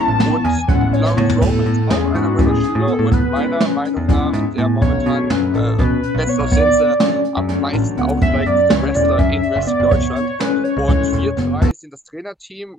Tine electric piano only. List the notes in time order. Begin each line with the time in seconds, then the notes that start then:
0.19 B3
0.68 C#4
1.17 B3
1.41 B3
1.89 C#4
2.38 C#4
2.87 B3
3.11 B3
3.60 C#4
4.08 C#4
4.57 B3
4.81 B3
5.30 C#4
5.78 C#4
6.27 B3
6.51 B3
7.00 C#4
7.49 C#4
7.98 B3
8.22 B3
8.71 C#4
9.19 C#4
9.67 B3
9.91 B3
10.40 C#4
10.88 C#4
11.38 B3
11.62 B3